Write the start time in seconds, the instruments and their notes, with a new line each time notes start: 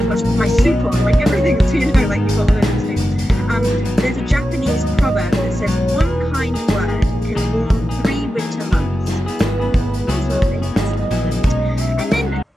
Already playing: fingered electric bass A#1, clean electric guitar F#2 E3 A#3 C#4, soft synth lead A#4
0.11 closed hi-hat
0.24 fingered electric bass A#1, open hi-hat, tambourine
0.46 closed hi-hat
0.58 fingered electric bass B1, clean electric guitar B2 F#3 B3 C#4, soft synth lead D#5, kick, closed hi-hat, tambourine
0.92 fingered electric bass B1, snare, closed hi-hat, tambourine
1.12 clean electric guitar F#3 B3 C#4, kick, closed hi-hat
1.26 fingered electric bass C#2, soft synth lead C#5, snare, closed hi-hat, tambourine
1.47 closed hi-hat
1.60 fingered electric bass B1, clean electric guitar B2 F#3 B3 C#4, kick, closed hi-hat, tambourine
1.80 closed hi-hat
1.94 fingered electric bass G#1, clean electric guitar G#2 D#3 B3 D#4, soft synth lead G#4, kick, closed hi-hat
2.14 fingered electric bass G#2, clean electric guitar G#2 D#3 B3 D#4
2.28 fingered electric bass G#1, closed hi-hat, tambourine
2.48 clean electric guitar G#2 D#3 B3 D#4, kick, closed hi-hat
2.62 fingered electric bass B1, snare, closed hi-hat, tambourine
2.84 closed hi-hat
2.96 fingered electric bass F#1, closed hi-hat, tambourine
3.18 closed hi-hat
3.29 fingered electric bass G#1, clean electric guitar G#2 F#3 B3 D#4, soft synth lead B4, kick, closed hi-hat, tambourine
3.50 closed hi-hat
3.63 snare, closed hi-hat, tambourine
3.84 clean electric guitar F#3 B3 D#4, closed hi-hat
3.97 fingered electric bass B1, snare, closed hi-hat, tambourine
4.18 clean electric guitar F#3 B3 D#4
4.31 fingered electric bass B1, soft synth lead C#5, kick, closed hi-hat, tambourine
4.51 closed hi-hat
4.65 fingered electric bass D#2, clean electric guitar G#2 F#3 B3 D#4, soft synth lead D#5, closed hi-hat, tambourine
4.86 closed hi-hat
4.98 fingered electric bass G#1, soft synth lead D#5, kick, closed hi-hat, tambourine
5.19 clean electric guitar F#3 B3 D#4, closed hi-hat
5.32 fingered electric bass A#1, soft synth lead C#5, snare, closed hi-hat, tambourine
5.54 closed hi-hat
5.66 fingered electric bass B1, clean electric guitar G#2 F#3 B3 D#4, closed hi-hat, tambourine
5.88 closed hi-hat
6.00 fingered electric bass E1, clean electric guitar E3 D#4 G#4, kick, closed hi-hat, tambourine
6.04 soft synth lead B4
6.34 closed hi-hat, tambourine
6.38 soft synth lead A#4
6.54 clean electric guitar A#3 D#4 G#4, closed hi-hat
6.68 fingered electric bass G#1, snare, closed hi-hat, tambourine
6.72 soft synth lead G#4
6.88 clean electric guitar A#3 D#4 G#4, closed hi-hat
7.02 fingered electric bass A#1, kick, closed hi-hat
7.22 closed hi-hat
7.35 fingered electric bass B1, clean electric guitar E3 A#3 D#4 G#4, closed hi-hat, tambourine
7.70 fingered electric bass A#1, kick, closed hi-hat, tambourine
7.89 clean electric guitar A#3 D#4 G#4, closed hi-hat
8.05 snare, closed hi-hat, tambourine
8.37 clean electric guitar E3 A#3 D#4 G#4, closed hi-hat, tambourine
8.60 closed hi-hat
8.71 fingered electric bass F#1, clean electric guitar F#3 B3 E4 G#4, kick, closed hi-hat, tambourine
9.06 soft synth lead G#4, snare, closed hi-hat, tambourine
9.26 clean electric guitar B3 E4 G#4, closed hi-hat
9.39 fingered electric bass G#1, soft synth lead B4, snare, closed hi-hat, tambourine
9.60 clean electric guitar B3 E4 G#4, closed hi-hat
9.74 fingered electric bass G#1, kick, closed hi-hat, tambourine
9.94 closed hi-hat
10.07 fingered electric bass C#2, clean electric guitar F#3 B3 E4 G#4, soft synth lead C#5, closed hi-hat, tambourine
10.30 closed hi-hat
10.42 fingered electric bass F#1, kick, closed hi-hat, tambourine
10.62 clean electric guitar B3 E4 G#4, closed hi-hat
10.76 fingered electric bass G#1, soft synth lead D#5, snare, closed hi-hat, tambourine
10.97 closed hi-hat
11.11 fingered electric bass A#1, clean electric guitar F#3 B3 E4 G#4, closed hi-hat, tambourine
11.31 closed hi-hat
11.44 fingered electric bass B1, clean electric guitar B2 G#3 C#4 D#4, soft synth lead D#5, kick, closed hi-hat, tambourine
11.77 soft synth lead E5, closed hi-hat, tambourine
11.98 clean electric guitar G#3 C#4 D#4, closed hi-hat
12.11 fingered electric bass C#2, soft synth lead F#5, snare, closed hi-hat, tambourine
12.32 clean electric guitar G#3 C#4 D#4